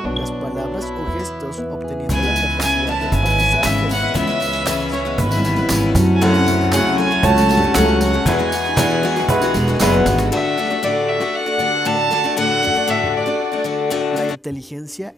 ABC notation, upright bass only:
X:1
M:4/4
L:1/8
Q:1/4=117
K:Dlyd
V:1 name="Upright bass" clef=bass
B,,,4 E,,4 | C,,4 G,,,2 G,,,2 | C,,4 G,,,2 G,,, F,,- | F,,3 z C,,2 C,,2 |
E,,4 B,,, E,,, F,,, G,,, | z8 | z8 |]